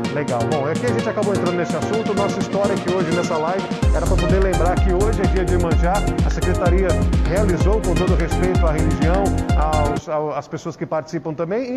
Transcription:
Already playing: A#2 F3 C#4 G#4, riser
0.04 A#2 A#3 C#4 F4 G#4 A#4, kick, snare, closed hi-hat
0.17 A#3
0.28 A#3, snare, open hi-hat
0.40 A#2 A#3 C#4 F4 G4 A#4, closed hi-hat
0.52 A#2 G#4 A#4 C#5, kick, snare, closed hi-hat
0.64 A#3
0.75 A#3, snare, open hi-hat
0.88 A#2 A#3 C#4 F4 G4 A#4, closed hi-hat
0.99 A#2 G#4 A#4 C#5, kick, snare, closed hi-hat
1.11 A#3
1.23 A#3, snare, open hi-hat
1.35 A#2 A#3 C#4 F4 G4 A#4, closed hi-hat
1.46 A#2 A#3 C#4 F4 G#4 A#4 F5, kick, snare, closed hi-hat
1.59 A#3
1.70 A#3, snare, open hi-hat
1.82 A#2 A#3 C#4 F4 G4 A#4, closed hi-hat
1.93 A#2 G#4 A#4 F5, kick, snare, closed hi-hat
2.06 A#3, snare
2.17 A#2 A#3 C#4 F4 G#4 A#4 F5, snare, open hi-hat
2.29 A#3, snare, closed hi-hat
2.41 A#2 A#3 C#4 F4 G#4 A#4, kick, snare, closed hi-hat
2.53 A#3, snare
2.64 A#2 A#3 C#4 F4 G#4 A#4, snare, open hi-hat
2.77 A#3, snare, closed hi-hat
2.88 A#2 A#3 C#4 F4 G#4 A#4 D#5, kick, snare, closed hi-hat
3.00 A#3, snare
3.11 A#2 A#3 C#4 F4 G#4 A#4 F5, snare, open hi-hat
3.24 A#3, snare, closed hi-hat
3.35 A#4
3.48 A#3, snare
3.59 A#4, snare
3.71 A#3, snare
3.82 F3 C4 D#4 F4 G#4 C5, kick, closed hi-hat, crash, impact, cabasa
3.95 C4, closed hi-hat
4.06 F1 C4, open hi-hat, high bongo, cabasa
4.18 F3 C4 D#4 F4 A#4 D#5, closed hi-hat, low conga, cabasa
4.29 C4, kick, snare, closed hi-hat, cabasa
4.42 C4, finger snap
4.53 F1 F3 C4 D#4 F4 G#4 G5, open hi-hat, high bongo, cabasa
4.66 C4, closed hi-hat, cabasa
4.77 F3 C4 D#4 F4 G#4 F5, kick, closed hi-hat, cabasa
4.89 C4, closed hi-hat, low conga
5.00 F1 F3 C4 D#4 F4 G#4, open hi-hat, high bongo, low conga, cabasa
5.13 C4, closed hi-hat, high conga, cabasa
5.24 D#4 F5, kick, snare, closed hi-hat, cabasa
5.36 F3 C4 D#4 F4 A#4, finger snap, closed hi-hat
5.48 F1 C4, open hi-hat, high bongo, cabasa
5.60 C4, closed hi-hat, cabasa
5.71 F3 C4 D#4 F4 G#4 F5, kick, closed hi-hat, cabasa
5.84 F3, closed hi-hat
5.95 F1 F3 F5, open hi-hat, high bongo, cabasa
6.07 F3 C4 D#4 F4 A#4, closed hi-hat, low conga, cabasa
6.18 F3, kick, snare, closed hi-hat, high conga, cabasa
6.31 F3, finger snap
6.42 F1 F3 C4 D#4 F4 G#4 D#5, open hi-hat, high bongo, cabasa
6.55 F3, closed hi-hat, cabasa
6.65 C4 F4 G#4 C5, kick, closed hi-hat, cabasa
6.78 F3, closed hi-hat
6.89 F1 F3 C4 D#4 F4 G#4 D#5, open hi-hat, high bongo, cabasa
7.02 F3, kick, snare, closed hi-hat, cabasa
7.13 C4, kick, snare, closed hi-hat, cabasa
7.25 F3 C4 D#4 F4 A#4, finger snap, closed hi-hat, low conga
7.36 F1 F3, open hi-hat, high bongo, cabasa
7.49 F3, closed hi-hat, cabasa
7.60 F3 C4 D#4 F4 G#4 C5, kick, closed hi-hat, cabasa
7.73 C4, closed hi-hat
7.84 F1 C4, open hi-hat, high bongo, cabasa
7.96 F3 C4 D#4 F4 A#4 D#5, closed hi-hat, low conga, cabasa
8.07 C4, kick, snare, closed hi-hat, cabasa
8.20 C4, finger snap
8.31 F1 F3 C4 D#4 F4 G#4 G5, open hi-hat, high bongo, cabasa
8.43 C4, closed hi-hat, cabasa
8.55 F3 C4 D#4 F4 G#4 F5, kick, closed hi-hat, cabasa
8.67 C4, closed hi-hat, low conga
8.78 F1 F3 C4 D#4 F4 G#4, open hi-hat, high bongo, low conga, cabasa
8.91 C4, closed hi-hat, high conga, cabasa
9.02 D#4 F5, kick, snare, closed hi-hat, cabasa
9.14 F3 C4 D#4 F4 A#4, finger snap, closed hi-hat
9.26 F1 C4, open hi-hat, high bongo, cabasa
9.38 C4, closed hi-hat, cabasa
9.49 F3 C4 D#4 F4 G#4 C5 F5, kick, closed hi-hat, cabasa
9.62 F4, closed hi-hat
9.73 F1 F4 F5, open hi-hat, high bongo, cabasa
9.85 F3 C4 D#4 F4 G#4 A#4, closed hi-hat, low conga, cabasa
9.96 F4, kick, snare, closed hi-hat, cabasa

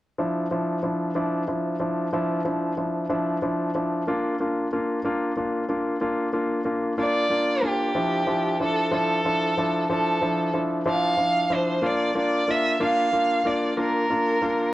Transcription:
0.18 F3 D4 E4
0.51 F3 D4 E4
0.83 F3 D4 E4
1.15 F3 D4 E4
1.48 F3 D4 E4
1.80 F3 D4 E4
2.13 F3 D4 E4
2.45 F3 D4 E4
2.77 F3 D4 E4
3.09 F3 D4 E4
3.42 F3 D4 E4
3.75 F3 D4 E4
4.07 A#3 D4 F4
4.40 A#3 D4 F4
4.73 A#3 D4 F4
5.04 A#3 D4 F4
5.37 A#3 D4 F4
5.69 A#3 D4 F4
6.01 A#3 D4 F4
6.33 A#3 D4 F4
6.65 A#3 D4 F4
6.98 A#3 D4 F4 D5
7.30 A#3 D4 F4
7.62 A#3 D4 F4 G4
7.95 F3 D4 E4
8.27 F3 D4 E4
8.60 F3 D4 E4 A4
8.91 F3 D4 E4 A4
9.25 F3 D4 E4
9.57 F3 D4 E4
9.90 F3 D4 E4 A4
10.22 F3 D4 E4
10.54 F3 D4 E4
10.86 F3 D4 E4 F5
11.17 F3 D4 E4
11.50 F3 D4 E4
11.54 C5
11.82 A#3 D4 F4
11.86 D5
12.15 A#3 D4 F4 D5
12.48 A#3 D4 F4 E5
12.80 A#3 D4 F4 F5
13.13 A#3 D4 F4
13.45 A#3 D4 F4 D5
13.77 A#3 D4 F4 A#4
14.10 A#3 D4 F4
14.42 A#3 D4 F4

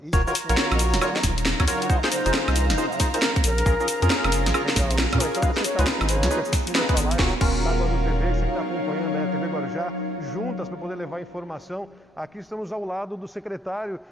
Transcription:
0.13 D#1 D#4 F4 F#4 A#4 C#5 A#5, kick, cabasa
0.27 F4 F#4 A#4 C#5, cabasa
0.33 F#3, open hi-hat, cabasa
0.49 A#1 F4 F#4 A#4 C#5, closed hi-hat, cabasa
0.56 F5, snare, cabasa
0.71 A#1, closed hi-hat, cabasa, high woodblock
0.79 open hi-hat, cabasa
0.94 D#1, snare, closed hi-hat, cabasa
1.01 F4 F#4 A#4 C#5, cabasa, high woodblock
1.16 snare, cabasa
1.23 D#1, kick, snare, open hi-hat, cabasa
1.38 closed hi-hat, cabasa
1.46 snare, cabasa
1.60 D#2 F4 F#4 A#4 C#5, kick, closed hi-hat, cabasa, high woodblock
1.68 F4 F#4 A#4 C#5, open hi-hat, cabasa
1.82 F#5, closed hi-hat, cabasa
1.90 D#4 F4 G#4 C5, kick, cabasa
2.04 D#4 F4 G#4 C5, snare, cabasa
2.10 G#4 C5, open hi-hat, cabasa
2.26 F1 D#4 F4 G#4 C5, closed hi-hat, cabasa
2.34 snare, cabasa
2.48 C2, closed hi-hat, cabasa, high woodblock
2.56 open hi-hat, cabasa
2.70 F1, snare, closed hi-hat, cabasa
2.78 D#4 F4 G#4 C5, cabasa
2.92 cabasa
3.00 D#4 F4 G#4 C5, kick, snare, open hi-hat, cabasa
3.14 D#4 F4 G#4 A#4 C5, closed hi-hat, cabasa
3.22 snare, cabasa
3.36 kick, closed hi-hat, cabasa
3.44 A#1 C#4 A#4, open hi-hat, cabasa
3.58 closed hi-hat, cabasa
3.66 A#1 C#4 F4 G#4 A#4, kick, cabasa
3.80 C#4 F4 G#4 A#4, cabasa
3.85 A#4, open hi-hat, cabasa
4.02 F2 C#4 F4 G#4 A#4, closed hi-hat, cabasa
4.10 snare, cabasa
4.24 F1, closed hi-hat, cabasa, high woodblock
4.32 open hi-hat, cabasa
4.46 A#1, snare, closed hi-hat, cabasa
4.54 C#4 F4 G#4 A#4, cabasa, high woodblock
4.68 snare, cabasa
4.76 A#1, kick, snare, open hi-hat, cabasa
4.91 closed hi-hat, cabasa
4.98 snare, cabasa
5.13 A#2 C#4 F4 G#4 A#4, kick, closed hi-hat, cabasa, high woodblock
5.20 C#4 F4 G#4 A#4, open hi-hat, cabasa
5.35 F5, closed hi-hat, cabasa
5.42 B3 D#4 F4 G#4 B4, kick, cabasa
5.57 D#4 F4 G#4 B4, snare, cabasa
5.64 C#5, open hi-hat, cabasa
5.79 C#2 D#4 F4 G#4 B4, closed hi-hat, cabasa
5.87 snare, cabasa
6.01 G#1, closed hi-hat, cabasa, high woodblock
6.09 C#5, open hi-hat, cabasa
6.23 C#2, snare, closed hi-hat, cabasa
6.31 D#4 F4 G#4 B4, cabasa
6.45 cabasa
6.53 kick, snare, open hi-hat, cabasa
6.67 closed hi-hat, cabasa
6.75 D#4 F4 G#4 B4, snare, cabasa
6.89 D#4 F4 G#4 B4, kick, closed hi-hat, cabasa
6.97 G#1, open hi-hat, cabasa
7.11 closed hi-hat, cabasa
7.19 D#1 C#4 D#4 F4 F#4 A#4, kick, snare
7.28 F#3
7.35 C#5
7.40 D#1 C#4 F4 F#4 A#4 F5, kick, crash

